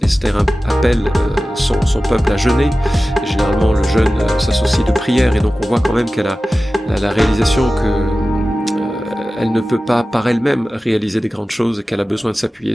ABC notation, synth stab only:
X:1
M:4/4
L:1/8
Q:"Swing 16ths" 1/4=134
K:Fm
V:1 name="Synth stab"
z3 [EGAB] z [EGAB] z2 | z3 [EGAB] z3 [EGBc]- | [EGBc]3 [EGBc] z [EGBc] z2 | z8 |
[EGAB] [EGAB]6- [EGAB]- | [EGAB]8 |]